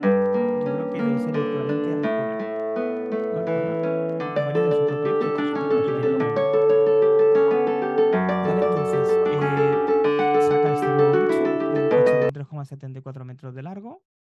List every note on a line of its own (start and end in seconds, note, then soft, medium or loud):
0.03 2.00 G2 medium
0.34 0.98 A#3 soft
0.66 1.69 C#4 soft
0.99 2.04 A#3 soft
1.34 2.04 D3 soft
1.69 2.04 D4 medium
2.03 4.15 A2 medium
2.39 3.10 A3 soft
2.76 3.83 B3 soft
3.12 4.20 A3 soft
3.47 4.19 E3 soft
3.83 4.19 C#4 soft
4.20 6.16 D3 medium
4.36 4.64 D5 medium
4.55 4.87 A4 medium
4.71 5.70 D5 medium
4.88 5.20 A4 soft
5.05 5.87 G4 soft
5.21 5.69 A4 medium
5.38 5.55 D4 medium
5.55 6.20 C#4 soft
5.70 6.02 A4 medium
5.88 6.20 G4 soft
6.03 6.19 A4 soft
6.20 8.09 D3 medium
6.36 6.62 C#5 medium
6.53 6.85 A4 medium
6.69 7.65 C#5 medium
6.86 7.18 A4 soft
7.02 7.81 G4 soft
7.19 7.66 A4 medium
7.35 8.14 C#4 medium
7.51 8.14 B3 soft
7.67 7.96 A4 soft
7.82 8.14 G4 soft
7.98 8.13 A4 soft
8.12 10.00 F#2 medium
8.29 8.55 D5 medium
8.45 8.75 A4 medium
8.62 9.58 D5 medium
8.76 9.08 A4 medium
8.93 9.71 G4 soft
9.09 9.56 A4 medium
9.26 10.04 D4 medium
9.41 10.04 C#4 soft
9.57 9.87 A4 medium
9.72 10.04 G4 soft
9.88 10.04 A4 medium
10.04 11.87 D3 medium
10.19 10.44 F#5 medium
10.34 10.65 A4 medium
10.51 11.29 F#5 medium
10.66 10.97 A4 medium
10.82 11.13 G4 medium
10.99 11.44 A4 medium
11.13 11.60 F#4 medium
11.29 11.91 E4 medium
11.45 11.74 A4 medium
11.60 11.91 G4 soft
11.76 11.91 A4 medium
11.91 12.29 B2 medium
12.06 12.29 D#5 medium
12.22 12.29 A4 medium